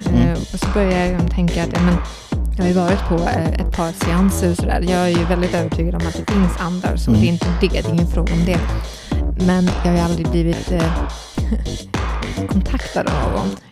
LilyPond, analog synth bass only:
\new Staff \with { instrumentName = "Analog synth bass" } { \clef bass \time 4/4 \key d \dorian \tempo 4 = 106 d,16 r16 a,,16 d,,16 d,,16 r16 d,16 d,,16 b,16 r16 a,,16 a,,16 r16 d,16 r8 | r8 g,,16 g,16 g,16 r16 g,,16 g,16 r16 g,,16 r16 g,16 g,16 r16 e,16 f,16 | a,,16 r16 e,16 a,16 a,16 r16 a,,16 a,16 e,16 r16 e,16 e,16 r16 a,,16 r8 | r8 e,16 a,16 a,16 r16 a,,16 a,16 r16 a,,8. a,16 a,16 r8 |
d,16 r16 a,,16 d,,16 d,,16 r16 d,16 d,,16 b,16 r16 a,,16 a,,16 r16 d,16 r8 | r8 g,,16 g,16 g,16 r16 g,,16 g,16 r16 g,,16 r8. f,16 g,16 r16 | }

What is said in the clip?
Mm. och så börjar jag tänka att ja, men, jag har ju varit på ett par seanser och sådär. Jag är ju väldigt övertygad om att det finns andar, så Mm. det är inte det, det är ingen fråga om det. Men jag har ju aldrig blivit eh, kontaktad av någon.